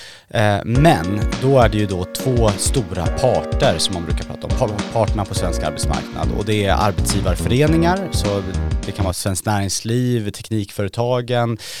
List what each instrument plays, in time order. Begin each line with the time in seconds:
0.75 grand piano A#3 C#4 F4 C#5, kick, closed hi-hat
1.04 closed hi-hat
1.22 kick, closed hi-hat
1.33 snare, clap, closed hi-hat
1.62 kick, closed hi-hat
1.79 closed hi-hat
1.91 closed hi-hat
2.19 grand piano A#3 C#4 F4 C#5, snare, closed hi-hat
2.37 kick, closed hi-hat
2.48 snare, clap, closed hi-hat
2.66 kick
2.77 closed hi-hat
2.95 closed hi-hat
3.04 grand piano A#3 D#4 F#4 C#5, kick, closed hi-hat
3.12 grand piano G4
3.35 closed hi-hat
3.52 kick, closed hi-hat
3.63 snare, clap, closed hi-hat
3.93 closed hi-hat
4.10 kick, closed hi-hat
4.22 closed hi-hat
4.49 grand piano A#3 D#4 G4 C#5, kick, snare, closed hi-hat
4.68 closed hi-hat
4.79 snare, clap, closed hi-hat
5.08 kick, closed hi-hat
5.26 closed hi-hat
5.35 analog synth bass A#1, grand piano A#3 C#4 F4 C#5, kick, closed hi-hat
5.65 closed hi-hat
5.83 analog synth bass C#2, kick, closed hi-hat
5.94 snare, clap, closed hi-hat
6.12 analog synth bass A#1
6.23 analog synth bass A#1, kick, closed hi-hat
6.41 closed hi-hat
6.52 closed hi-hat
6.70 analog synth bass C#2
6.81 snare, closed hi-hat
6.98 analog synth bass A#1, kick, closed hi-hat
7.10 analog synth bass A#1, snare, clap, closed hi-hat
7.27 kick
7.39 analog synth bass E2, closed hi-hat
7.56 closed hi-hat
7.66 analog synth bass D#2, grand piano A#3 D#4 G4 C#5, kick, closed hi-hat
7.96 closed hi-hat
8.14 analog synth bass F2, kick, closed hi-hat
8.25 snare, clap, closed hi-hat
8.43 analog synth bass D#2
8.54 analog synth bass D#2, closed hi-hat
8.71 kick, closed hi-hat
8.83 snare, closed hi-hat
9.00 analog synth bass F2, snare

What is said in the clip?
Eh, men då är det ju då två stora parter som man brukar prata om, parterna på svensk arbetsmarknad och det är arbetsgivarföreningar, så det kan vara Svenskt Näringsliv, Teknikföretagen,